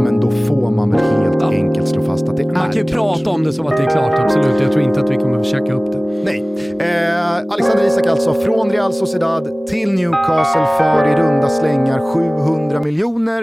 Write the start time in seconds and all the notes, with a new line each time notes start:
Already playing: A#2 G#3 D4 G#4
0.93 D#3 A#3 C#4 F4
0.97 F#4 C5
1.03 G4
3.71 G4 D#5
3.87 A#4 G5
4.13 G4 D#5
4.25 G#3 D#4 F4
4.31 C5
7.60 A#3 G4 C5
7.65 C#5
10.13 G5 D#6
10.38 F5 C#6
10.54 C#5 A#5
10.79 A#4 G5
10.93 A#3 G#4 C5
10.98 D5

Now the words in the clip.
men då får man väl helt Ja. enkelt slå fast att det Man är kan ju klart. prata om det som att det är klart, absolut. Jag tror inte att vi kommer att checka upp det. Nej. Eh, Alexander Isak alltså från Real Sociedad till Newcastle för i runda slängar 700 miljoner.